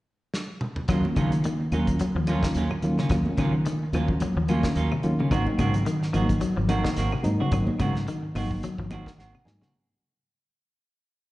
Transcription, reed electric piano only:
0.88 1.37 F#3 medium
0.88 1.37 A#3 medium
0.88 1.37 C#4 medium
0.88 1.37 F4 medium
1.72 2.04 F#3 medium
1.72 2.04 A#3 medium
1.72 2.04 C#4 medium
1.72 2.04 F4 medium
2.27 2.59 F#3 medium
2.27 2.59 A#3 medium
2.27 2.59 C#4 medium
2.27 2.59 F4 medium
2.83 3.00 F#3 medium
2.83 3.00 A#3 medium
2.83 3.00 C#4 medium
2.83 3.00 F4 medium
3.11 3.59 F#3 medium
3.11 3.59 A#3 medium
3.11 3.59 C#4 medium
3.11 3.59 F4 medium
3.94 4.25 F#3 medium
3.94 4.25 A#3 medium
3.94 4.25 C#4 medium
3.94 4.25 F4 medium
4.48 4.80 F#3 medium
4.48 4.80 A#3 medium
4.48 4.80 C#4 medium
4.48 4.80 F4 medium
5.03 5.20 F#3 medium
5.03 5.21 A#3 medium
5.03 5.21 C#4 medium
5.03 5.21 F4 medium
5.31 5.79 F#3 medium
5.31 5.79 A#3 medium
5.31 5.79 C4 medium
5.31 5.79 D#4 medium
6.14 6.46 F#3 medium
6.14 6.46 A#3 medium
6.14 6.46 C4 medium
6.14 6.46 D#4 medium
6.69 7.01 F#3 medium
6.69 7.01 A#3 medium
6.69 7.01 C4 medium
6.69 7.01 D#4 medium
7.23 7.41 F#3 medium
7.23 7.41 A#3 medium
7.23 7.41 C4 medium
7.23 7.41 D#4 medium
7.52 8.01 F#3 medium
7.52 8.00 A#3 medium
7.52 8.00 C4 medium
7.52 8.00 D#4 medium
8.35 8.67 F#3 medium
8.35 8.67 A#3 medium
8.35 8.67 C4 medium
8.35 8.67 D#4 medium
8.90 9.22 F#3 medium
8.90 9.23 A#3 medium
8.90 9.22 C4 medium
8.90 9.23 D#4 medium
9.18 9.44 F#5 medium
9.45 9.63 F#3 medium
9.45 9.63 A#3 medium
9.45 9.63 C4 medium
9.45 9.63 D#4 medium
9.45 9.72 G#5 medium

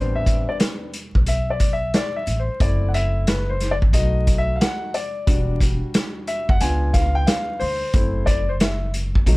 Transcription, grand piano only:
0.00 0.89 G3 medium
0.00 0.90 B3 soft
0.00 0.90 C4 soft
0.00 0.90 D4 medium
0.00 0.14 C5 medium
0.15 0.50 E5 medium
0.49 0.56 D5 medium
1.28 1.51 E5 medium
1.50 1.73 D5 medium
1.73 1.95 E5 medium
1.95 2.15 D5 medium
2.16 2.39 E5 medium
2.39 2.60 C5 medium
2.60 3.56 A3 soft
2.60 3.57 C4 soft
2.60 3.57 E4 medium
2.60 2.90 D5 medium
2.88 2.94 F#5 medium
2.94 3.28 E5 loud
3.28 3.50 B4 medium
3.49 3.70 C5 medium
3.71 3.76 D5 medium
3.93 4.90 A3 medium
3.93 4.90 D#4 soft
3.93 4.90 F#4 medium
3.93 4.40 D#5 loud
4.38 4.56 E5 loud
4.56 4.61 F5 medium
4.61 4.95 F#5 loud
4.94 5.57 D5 medium
5.26 6.56 G3 soft
5.26 6.57 D4 soft
5.26 6.57 F#4 medium
6.28 6.50 E5 medium
6.49 6.61 F#5 loud
6.61 7.57 B3 medium
6.61 7.57 D4 soft
6.61 7.57 F4 medium
6.61 6.92 G#5 loud
6.93 7.14 F5 loud
7.15 7.27 G5 loud
7.27 7.61 F5 medium
7.59 8.29 C5 loud
7.94 8.42 A3 medium
7.94 8.43 C4 soft
7.94 8.43 E4 medium
8.26 8.49 D5 medium
8.49 8.54 C5 medium
8.61 8.92 E5 medium
9.27 9.37 F#3 medium
9.27 9.37 A3 medium
9.27 9.37 D#4 medium

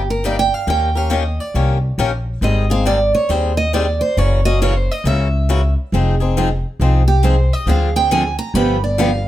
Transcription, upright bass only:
0.00 0.50 G1 medium
0.67 1.37 D#2 medium
1.54 1.92 C2 medium
1.98 2.35 A#1 medium
2.41 3.12 G#1 medium
3.29 4.00 D#2 medium
4.17 4.87 F#1 medium
5.04 5.74 C#2 medium
5.92 6.62 F1 medium
6.79 7.49 C2 medium
7.66 8.36 D2 medium
8.54 9.24 G1 medium

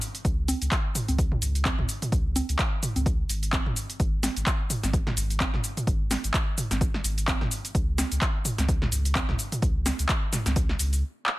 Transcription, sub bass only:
0.25 0.54 C#2 loud
0.62 0.68 C#2 medium
1.09 1.36 C#2 medium
1.42 1.71 C#2 loud
1.79 1.85 C#2 medium
2.12 2.42 C#2 loud
2.49 2.56 C#2 medium
2.96 3.24 C#2 medium
3.29 3.59 G#1 loud
3.66 3.73 G#1 loud
4.00 4.29 G#1 loud
4.36 4.43 G#1 medium
4.84 5.11 G#1 medium
5.17 5.46 G#1 loud
5.54 5.60 G#1 medium
5.87 6.17 G#1 loud
6.24 6.31 G#1 medium
6.71 6.99 G#1 medium
7.04 7.34 G#1 loud
7.41 7.48 G#1 loud
7.75 8.04 C#2 loud
8.12 8.18 C#2 medium
8.58 8.86 C#2 medium
8.92 9.21 C#2 loud
9.29 9.35 C#2 medium
9.62 9.92 C#2 loud
9.99 10.06 C#2 medium
10.46 10.74 C#2 medium
10.79 11.03 C#2 loud

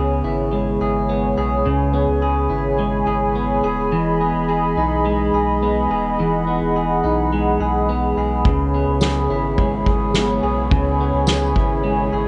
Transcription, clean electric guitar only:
0.00 1.64 C#3 medium
0.00 1.09 B3 medium
0.00 0.81 G#4 medium
0.24 2.49 E4 medium
0.53 2.78 G#3 medium
0.81 1.37 G#4 medium
1.09 1.93 B3 medium
1.37 2.22 G#4 medium
1.65 3.92 C#3 medium
1.93 3.35 B3 medium
2.22 3.07 G#4 medium
2.50 4.77 E4 medium
2.79 5.05 G#3 medium
3.07 3.64 G#4 medium
3.35 4.21 B3 medium
3.64 4.48 G#4 medium
3.92 6.19 E3 medium
4.21 5.62 B3 medium
4.49 5.34 G#4 medium
4.77 7.02 D#4 medium
5.06 7.32 G#3 medium
5.34 5.91 G#4 medium
5.63 6.47 B3 medium
5.91 6.76 G#4 medium
6.19 8.46 E3 medium
6.47 7.89 B3 medium
6.76 7.60 G#4 medium
7.04 8.51 D#4 medium
7.32 9.59 G#3 medium
7.60 8.17 G#4 medium
7.89 8.74 B3 medium
8.18 9.02 G#4 medium
8.46 10.70 C#3 medium
8.75 10.15 B3 medium
9.02 9.86 G#4 medium
9.30 11.55 E4 medium
9.59 11.83 G#3 medium
9.87 10.43 G#4 medium
10.15 11.00 B3 medium
10.43 11.27 G#4 medium
10.71 12.28 C#3 medium
11.00 12.28 B3 medium
11.28 12.13 G#4 medium
11.56 12.28 E4 medium
11.84 12.28 G#3 medium
12.13 12.28 G#4 medium

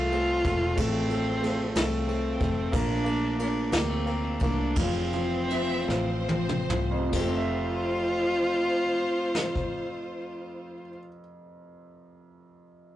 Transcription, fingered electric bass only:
0.00 0.41 C2 medium
0.45 0.75 E1 medium
0.77 1.71 A1 loud
1.76 2.37 C2 medium
2.41 2.72 F1 medium
2.73 3.69 A#1 loud
3.72 4.37 D2 medium
4.41 4.75 C2 medium
4.77 5.85 F1 loud
5.88 6.66 A1 loud
6.70 7.10 C2 medium
7.13 10.93 F1 loud

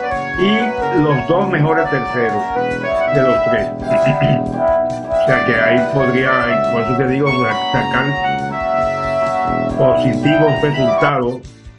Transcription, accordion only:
0.03 0.10 D5 medium
0.10 0.60 C#5 medium
0.60 0.81 B4 medium
0.82 1.09 A#4 medium
1.10 1.31 C#5 medium
1.77 1.83 E5 medium
1.84 2.22 D5 medium
2.21 2.32 C#5 medium
2.32 2.56 A#4 medium
2.56 2.82 B4 medium
2.83 3.00 C#5 loud
3.00 3.06 F#5 medium
3.07 3.53 E5 medium
5.29 5.66 D5 medium
5.65 5.70 C#5 medium
5.76 5.87 B4 medium
5.98 6.26 C#5 medium
6.25 6.50 D5 medium
6.49 6.96 E5 medium
7.26 7.50 C#6 loud
7.50 7.73 B5 medium
7.74 8.24 A#5 loud
8.24 8.40 F#5 medium
8.42 8.49 F#5 medium
8.51 9.68 E5 medium
10.23 10.47 G5 medium
10.47 10.72 A#5 medium
10.73 10.90 B5 loud
10.88 10.94 D6 medium
10.97 11.07 C#6 loud

